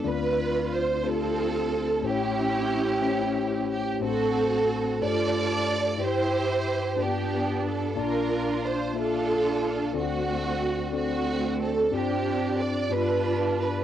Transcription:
<<
  \new Staff \with { instrumentName = "String section" } { \time 6/8 \key d \dorian \tempo 4. = 61 << { b'4 c''8 a'4. | g'2~ g'8 g'8 | a'4. d''4. | c''4. g'4 a'8 |
bes'4 c''8 a'4. | fis'4. fis'4 a'8 | g'4 d''8 b'4 b'8 | } \\ { f'4. <c' f'>4. | <cis' e'>2~ <cis' e'>8 r8 | <c' fis'>4. <f' a'>4. | <e' g'>4. <b d'>4. |
<d' f'>4. <d' f'>4. | <a c'>4. <a c'>4. | <c' d'>4. <d' f'>4. | } >> }
  \new Staff \with { instrumentName = "Tine electric piano" } { \time 6/8 \key d \dorian <a c' d' f' d''>4 r8 <a c' d' f' g' a'>4 r8 | <a cis' e' g' c'' cis''>4 r8 <a cis' e' g' c'' cis''>4 r8 | <a c' d' fis' c''>4 r8 <a d' f' g' c''>4 r8 | <e' g' b' c''>4 r8 <bes b d' f' g' d''>4 r8 |
<bes d' f' d'' a''>4 r8 <bes d' f' a' e''>4 r8 | <c' d' f' fis' a' d''>4 r8 <c' d' fis' a' d''>4 r8 | <c' d' f' g' d''>4 r8 <b d' f' g' d''>4 r8 | }
  \new Staff \with { instrumentName = "Tine electric piano" } { \clef bass \time 6/8 \key d \dorian <d, d>2. | <a,, a,>2. | <a,, a,>4. g,4. | g,4. g,4. |
<bes,, bes,>2. | <d, d>2. | g,4. g,4. | }
>>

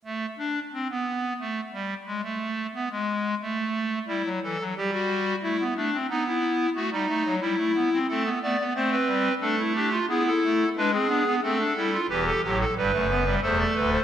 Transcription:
<<
  \new Staff \with { instrumentName = "Pipe organ" } { \time 3/4 \key a \minor \tempo 4 = 90 << { a8 d'8 c'16 b8. a8 g8 | gis16 a8. b16 gis8. a4 | r2. | r2. |
a'8 d''8 c''16 b'8. a'8 g'8 | gis'16 a'8. b'16 gis'8. a'4 | b'16 a'16 g'16 a'16 b'4 c''16 d''16 b'16 c''16 | } \\ { r2. | r2. | e'8 a'8 g'16 fis'8. e'8 d'8 | dis'16 e'8. fis'16 dis'8. e'4 |
c'16 b16 a16 b16 c'4 d'16 e'16 d'16 f'16 | e'4 d'16 c'16 d'16 b16 c'16 d'16 e'16 f'16 | g'2 a'4 | } >> }
  \new Staff \with { instrumentName = "Pipe organ" } { \clef bass \time 3/4 \key a \minor << { r2. | r2. | g16 fis16 e16 fis16 g4 a16 b16 a16 c'16 | b4 a16 g16 a16 fis16 g16 a16 b16 c'16 |
a8 b8 a8 g8 a4 | b8 a8 gis8 b8 a8 g8 | e8 fis8 g16 a16 b16 g16 a4 | } \\ { r2. | r2. | r2. | r2. |
r2. | r2. | <e,, e,>8 <a,, a,>8 <g,, g,>16 <fis,, fis,>8. <e,, e,>8 <d,, d,>8 | } >> }
>>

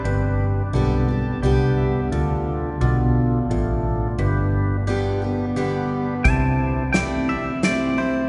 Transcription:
<<
  \new Staff \with { instrumentName = "Clean electric guitar" } { \time 3/4 \key g \mixolydian \tempo 4 = 87 b'4. r4. | r2. | r2. | a''4 g''8 e''8 d''8 c''8 | }
  \new Staff \with { instrumentName = "Tonewheel organ" } { \time 3/4 \key g \mixolydian << { r4. a''8 g''8 e''8 | r2. | r2. | r2. | } \\ { <d' g' b'>4 <d' g' a'>4 <d' g' b'>4 | <d' f' a'>4 <d' f' a'>4 <d' f' a'>4 | <d' g' b'>4 <d' g' b'>4 <d' g' b'>4 | <e' g' c''>4 <e' g' d''>4 <e' g' c''>4 | } >> }
  \new Staff \with { instrumentName = "Steel-string acoustic guitar" } { \time 3/4 \key g \mixolydian << { r4 <d g b g'>8 <b g'>8 <d g b g'>4 | r2. | r4 <d g b g'>8 <b g'>8 <d g b g'>4 | r4 <e a c' e'>8 <c' e'>8 <e a c' e'>8 <c' e'>8 | } \\ { g,2 r4 | d4 b,4 a,4 | g,2 r4 | c2 r4 | } >> }
  \new Staff \with { instrumentName = "Fingered electric bass" } { \clef bass \time 3/4 \key g \mixolydian g,,4 b,,4 c,4 | d,4 b,,4 a,,4 | g,,2. | c,2. | }
  \new DrumStaff \with { instrumentName = "Drums" } \drummode { \time 3/4 r4 r4 r4 | r4 r4 r4 | r4 r4 r4 | <hh bd>4 <hh sn>4 <hh sn>4 | }
>>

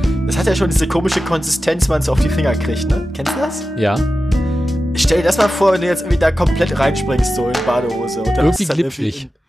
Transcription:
<<
  \new Staff \with { instrumentName = "Clean electric guitar" } { \time 6/8 \key g \major \tempo 4. = 56 e'2~ e'8 r8 | ees'4 f'8 ees'4 ees'8 | b4 d'8 d'4 r8 | e'8 g'8 fis'8 a'8 g'8 fis'8 | }
  \new Staff \with { instrumentName = "Tine electric piano" } { \time 6/8 \key g \major <g b c' d' ees' e'>2. | <g bes ees' f' d''>2. | <fis a d' e' cis''>2. | <g a b d' fis''>2. | }
  \new Staff \with { instrumentName = "Fingered electric bass" } { \clef bass \time 6/8 \key g \major c,2~ c,8 c,8 | ees,2~ ees,8 c,8 | d,2~ d,8 e,,8 | g,,2~ g,,8 b,,8 | }
  \new DrumStaff \with { instrumentName = "Drums" } \drummode { \time 6/8 <hh bd>8 hh8 <hh bd>8 <hc hh>8 hh8 <hh bd>8 | <hh bd>8 hh8 <hh bd>8 <hc hh>8 hh8 hh8 | <hh bd>8 hh8 <hh bd>8 <hc hh>8 hh8 <hh bd>8 | <hh bd>8 hh8 <hh bd>8 <hc hh>8 hh8 hh8 | }
>>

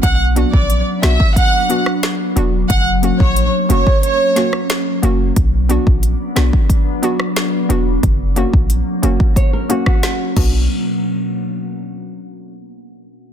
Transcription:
<<
  \new Staff \with { instrumentName = "Violin section" } { \time 4/4 \key b \minor \tempo 4 = 90 fis''16 r8 d''8 r16 e''8 fis''8. r4 r16 | fis''16 r8 cis''8 r16 cis''8 cis''8. r4 r16 | r1 | r1 |
r1 | }
  \new Staff \with { instrumentName = "Nylon-string guitar" } { \time 4/4 \key b \minor r1 | r1 | r1 | r2 cis''16 ais'16 fis'16 fis'8. r8 |
r1 | }
  \new Staff \with { instrumentName = "Synth pluck" } { \time 4/4 \key b \minor r8 <b d' fis'>8 r8 <b d' fis'>8 r8 <b d' fis'>8 r8 <b d' fis'>8 | r8 <ais cis' fis'>8 r8 <ais cis' fis'>8 r8 <ais cis' fis'>8 r8 <ais cis' fis'>8 | r8 <b d' fis'>8 r8 <b d' fis'>8 r8 <b d' fis'>8 r8 <b d' fis'>8 | r8 <ais cis' fis'>8 r8 <ais cis' fis'>8 r8 <ais cis' fis'>8 r8 <b d' fis'>8 |
r1 | }
  \new Staff \with { instrumentName = "Ambient pad" } { \time 4/4 \key b \minor << { <b d'>1 | <ais cis'>1 | <b d'>1 | <ais cis'>2.~ <ais cis'>8 r8 |
r1 | } \\ { fis1~ | fis1 | fis1 | fis2.~ fis8 r8 |
r1 | } >> }
  \new Staff \with { instrumentName = "808-style bass" } { \clef bass \time 4/4 \key b \minor b,,8. ais,,8 r16 b,,16 r4. r16 e,,8 | fis,,8. ais,,8 r16 fis,,16 r4. r16 fis,,8 | b,,8. ais,,8 r16 b,,16 r4. r16 e,,8 | fis,,8. ais,,8 r16 fis,,16 r4. r16 b,,8 |
r1 | }
  \new DrumStaff \with { instrumentName = "Drums" } \drummode { \time 4/4 <hh bd>8 hh16 bd16 hh8 <hh sn>16 bd16 <hh bd>8 hh16 ss16 <hh sn>8 hh8 | <hh bd>8 hh16 bd16 hh8 hh16 bd16 hh8 <hh sn>16 ss16 <hh sn>8 hh8 | <hh bd>8 hh16 bd16 hh8 <hh sn>16 bd16 <hh bd>8 hh16 ss16 <hh sn>8 hh8 | <hh bd>8 hh16 bd16 hh8 hh16 bd16 <hh bd>8 hh16 <bd ss>16 <hh sn>8 <cymc bd>8 |
r4 r4 r4 r4 | }
>>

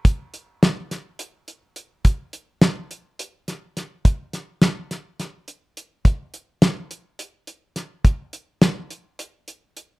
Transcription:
\new DrumStaff \with { instrumentName = "Drums" } \drummode { \time 7/8 \tempo 4 = 105 <hh bd>8 hh8 <hh sn>8 <hh sn>8 hh8 hh8 hh8 | <hh bd>8 hh8 <hh sn>8 hh8 hh8 <hh sn>8 <hh sn>8 | <hh bd>8 <hh sn>8 <hh sn>8 <hh sn>8 <hh sn>8 hh8 hh8 | <hh bd>8 hh8 <hh sn>8 hh8 hh8 hh8 <hh sn>8 |
<hh bd>8 hh8 <hh sn>8 hh8 hh8 hh8 hh8 | }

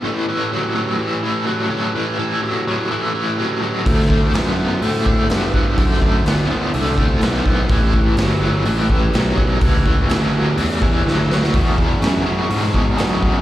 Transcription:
<<
  \new Staff \with { instrumentName = "Tonewheel organ" } { \time 4/4 \key a \mixolydian \tempo 4 = 125 <a, cis' g' b'>1~ | <a, cis' g' b'>1 | <e' fis' c''>1~ | <e' fis' c''>1 |
<cis' g' b'>1~ | <cis' g' b'>1 | <d' fis' gis'>1 | }
  \new Staff \with { instrumentName = "Overdriven electric guitar" } { \clef bass \time 4/4 \key a \mixolydian <a, e>8 <a, e>8 <a, fis>8 <a, fis>8 <a, e>8 <a, e>8 <a, fis>8 <a, fis>8 | <a, e>8 <a, e>8 <a, fis>8 <a, fis>8 <a, e>8 <a, e>8 <a, fis>8 <a, fis>8 | <d a>8 <d a>8 <d b>8 <d b>8 <d a>8 <d a>8 <d b>8 <d b>8 | <d a>8 <d a>8 <d b>8 <d b>8 <d a>8 <d a>8 <d b>8 <d b>8 |
<a, e>8 <a, e>8 <a, fis>8 <a, fis>8 <a, e>8 <a, e>8 <a, fis>8 <a, fis>8 | <a, e>8 <a, e>8 <a, fis>8 <a, fis>8 <a, e>8 <a, e>8 <a, fis>8 <a, fis>8 | <e, b,>8 <e, b,>8 <e, cis>8 <e, cis>8 <e, b,>8 <e, b,>8 <e, cis>8 <e, cis>8 | }
  \new Staff \with { instrumentName = "Fingered electric bass" } { \clef bass \time 4/4 \key a \mixolydian r1 | r1 | d,4 fis,4 a,4 g,4 | fis,4 d,8 r8 c,4 b,,4 |
a,,4 g,,4 a,,4 b,,4 | cis,4 d,4 e,4 d,4 | e,4 fis,4 gis,4 fis,4 | }
  \new DrumStaff \with { instrumentName = "Drums" } \drummode { \time 4/4 r4 r4 r4 r4 | r4 r4 r4 r4 | <hho bd>16 sn16 bd8 <hho sn>4 hho8 bd8 <hho sn>8 bd8 | <hho bd>16 sn16 bd8 <hho sn>4 hho8 bd8 <hho sn>8 bd8 |
<hho bd>8 bd8 <hho sn>4 hho8 bd8 <hho sn>8 bd8 | <hho bd>8 bd8 <hho sn>4 hho8 bd8 sn8 sn16 sn16 | <hho bd>8 bd8 <hho sn>4 hho8 bd8 <hho sn>8 bd8 | }
>>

